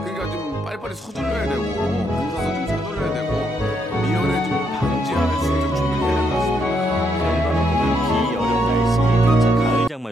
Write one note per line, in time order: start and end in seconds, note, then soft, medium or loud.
0.00 0.21 E3 soft
0.00 0.20 G#3 medium
0.00 0.82 G#4 soft
0.00 0.24 C#5 medium
0.00 0.20 G#5 medium
0.00 0.81 G#5 soft
0.21 0.30 G#1 soft
0.21 0.83 D#3 soft
0.21 0.29 D#4 soft
0.21 0.29 G#4 soft
0.21 0.85 C5 soft
0.21 0.51 D#5 medium
0.51 0.61 G#1 soft
0.51 0.61 D#4 soft
0.51 0.61 G#4 soft
0.51 0.59 C5 soft
0.84 0.92 G#1 soft
0.84 0.92 D#4 soft
0.84 0.92 G#4 soft
0.84 0.92 C#5 soft
1.15 1.44 C#2 medium
1.15 1.29 C#3 medium
1.15 1.44 E3 medium
1.15 2.03 G#4 medium
1.15 1.30 G#4 medium
1.15 2.03 C#5 medium
1.15 2.03 E5 medium
1.15 1.44 E5 medium
1.15 1.30 E5 medium
1.45 1.77 D#2 medium
1.45 1.60 C#3 soft
1.45 1.77 G#3 medium
1.45 1.60 G#4 soft
1.45 1.60 E5 soft
1.45 1.54 G#5 medium
1.75 2.07 F#1 medium
1.75 2.07 F#2 medium
1.75 1.90 C#3 medium
1.75 2.07 A3 medium
1.75 1.90 G#4 soft
1.75 1.90 E5 soft
1.75 1.84 A5 medium
2.06 2.15 E1 medium
2.06 2.16 E2 medium
2.06 2.21 B2 medium
2.06 2.20 G#3 medium
2.06 2.98 E4 medium
2.06 2.20 G#4 soft
2.06 2.96 B4 medium
2.06 2.97 E5 medium
2.06 2.22 E5 soft
2.06 2.40 G#5 medium
2.36 2.46 F#1 medium
2.36 2.46 F#2 medium
2.36 2.51 B2 soft
2.36 2.66 F#3 medium
2.36 2.51 G#4 soft
2.36 2.51 E5 soft
2.36 2.67 F#5 medium
2.68 2.76 G#1 medium
2.68 2.76 G#2 medium
2.68 2.82 B2 soft
2.68 2.98 E3 medium
2.68 2.82 G#4 medium
2.68 2.74 E5 medium
2.68 2.81 E5 soft
2.97 3.07 F#1 medium
2.97 3.06 F#2 medium
2.97 3.12 C#3 medium
2.97 3.59 D#3 medium
2.97 4.82 D#4 medium
2.97 3.12 A4 medium
2.97 3.89 B4 medium
2.97 3.12 C#5 medium
2.97 3.59 D#5 medium
2.97 3.91 F#5 medium
3.29 3.37 A1 medium
3.29 3.37 A2 medium
3.29 3.43 C#3 medium
3.29 3.43 A4 medium
3.29 3.43 C#5 medium
3.60 3.68 G#1 medium
3.60 3.68 G#2 medium
3.60 3.74 C#3 medium
3.60 3.91 C#3 medium
3.60 3.74 A4 medium
3.60 3.74 C#5 medium
3.60 3.90 C#5 medium
3.90 4.21 A1 medium
3.90 4.21 A2 medium
3.90 4.05 C#3 medium
3.90 4.65 F#3 medium
3.90 4.81 A4 medium
3.90 4.05 A4 medium
3.90 4.05 C#5 medium
3.90 4.69 F#5 medium
3.90 4.80 F#5 medium
4.21 4.29 C#2 medium
4.21 4.29 C#3 medium
4.21 4.35 C#3 soft
4.21 4.35 A4 medium
4.21 4.35 C#5 medium
4.51 4.60 B1 medium
4.51 4.59 B2 medium
4.51 4.65 C#3 medium
4.51 4.64 A4 medium
4.51 4.65 C#5 medium
4.67 4.74 A3 medium
4.67 4.84 A5 medium
4.81 4.90 C#2 medium
4.81 4.89 C#3 medium
4.81 5.68 C#3 medium
4.81 4.95 E3 medium
4.81 4.96 G#3 medium
4.81 5.70 C#4 medium
4.81 5.72 E4 medium
4.81 4.95 G#4 medium
4.81 4.95 C#5 medium
4.81 5.72 E5 medium
4.81 5.14 G#5 medium
5.10 5.41 E2 medium
5.10 5.25 E3 medium
5.10 5.41 E3 medium
5.10 5.26 B3 medium
5.10 5.24 G#4 medium
5.10 5.26 C#5 medium
5.10 5.44 B5 medium
5.41 5.71 D#2 medium
5.41 5.71 D#3 medium
5.41 5.55 E3 medium
5.41 5.72 C#4 medium
5.41 5.55 G#4 medium
5.41 5.55 C#5 medium
5.41 5.74 C#6 medium
5.71 6.01 C#2 medium
5.71 6.01 C#3 medium
5.71 5.85 F#3 medium
5.71 5.86 B3 medium
5.71 5.85 F#4 medium
5.71 6.59 F#4 medium
5.71 6.61 F#4 medium
5.71 5.86 C#5 medium
5.71 6.61 D#5 medium
5.71 6.03 B5 medium
6.01 6.31 D#2 medium
6.01 6.31 D#3 medium
6.01 6.15 F#3 medium
6.01 6.31 A3 medium
6.01 6.14 F#4 medium
6.01 6.15 C#5 medium
6.01 6.31 A5 loud
6.30 6.61 B1 medium
6.30 6.61 B2 medium
6.30 6.45 F#3 medium
6.30 6.61 G#3 medium
6.30 6.44 F#4 medium
6.30 6.44 C#5 medium
6.30 6.60 G#5 loud
6.60 6.69 C#2 medium
6.60 6.69 C#3 medium
6.60 7.19 F#3 medium
6.60 6.74 G#3 medium
6.60 6.74 E4 medium
6.60 7.49 E4 medium
6.60 7.48 G#4 medium
6.60 7.49 C#5 medium
6.60 6.74 C#5 medium
6.60 7.22 F#5 medium
6.90 7.20 E2 medium
6.90 7.20 E3 medium
6.90 7.04 G#3 medium
6.90 7.04 E4 medium
6.90 7.04 C#5 medium
7.20 7.50 D#2 medium
7.20 7.50 D#3 medium
7.20 7.50 E3 medium
7.20 7.33 G#3 medium
7.20 7.34 E4 medium
7.20 7.34 C#5 medium
7.20 7.52 E5 medium
7.49 7.80 E2 medium
7.49 7.80 E3 medium
7.49 7.63 G#3 medium
7.49 7.95 G#3 medium
7.49 7.63 E4 medium
7.49 8.37 E4 medium
7.49 8.37 G#4 medium
7.49 7.63 C#5 medium
7.49 8.37 C#5 medium
7.49 7.96 G#5 loud
7.79 8.09 C#2 medium
7.79 8.09 C#3 medium
7.79 7.93 G#3 medium
7.79 7.93 E4 medium
7.79 7.93 C#5 medium
7.93 8.09 B3 medium
7.93 8.10 B5 loud
8.09 8.18 D#2 medium
8.09 8.18 D#3 medium
8.09 8.23 G#3 medium
8.09 8.24 A3 medium
8.09 8.23 E4 medium
8.09 8.23 C#5 medium
8.09 8.23 A5 loud
8.23 8.38 B3 medium
8.23 8.30 B5 medium
8.38 9.88 A#1 medium
8.38 9.88 A#2 medium
8.38 9.88 A#3 medium
8.38 8.97 A#3 medium
8.38 8.53 C#4 medium
8.38 9.88 F#4 medium
8.38 8.52 A#4 medium
8.38 9.88 C#5 medium
8.38 8.52 F#5 medium
8.38 8.96 A#5 loud
8.54 8.69 F#4 medium
8.54 8.68 C#5 medium
8.68 8.83 C#4 medium
8.68 8.83 A#4 medium
8.68 8.83 F#5 medium
8.83 8.98 F#4 medium
8.83 8.98 C#5 medium
8.98 9.12 C#4 medium
8.98 9.11 C#4 medium
8.98 9.12 A#4 medium
8.98 9.12 F#5 medium
8.98 9.04 C#6 medium
9.12 9.28 F#4 medium
9.12 9.27 C#5 medium
9.12 9.28 C#5 medium
9.27 9.43 C#4 medium
9.27 9.57 D#4 medium
9.27 9.43 A#4 medium
9.27 9.43 F#5 medium
9.27 9.34 D#6 loud
9.42 9.57 F#4 medium
9.42 9.57 C#5 medium
9.42 9.58 C#5 medium
9.56 9.88 C#4 medium
9.56 9.71 C#4 medium
9.56 9.71 A#4 medium
9.56 9.71 F#5 medium
9.56 9.88 C#6 loud
9.72 9.87 F#4 medium
9.72 9.87 C#5 medium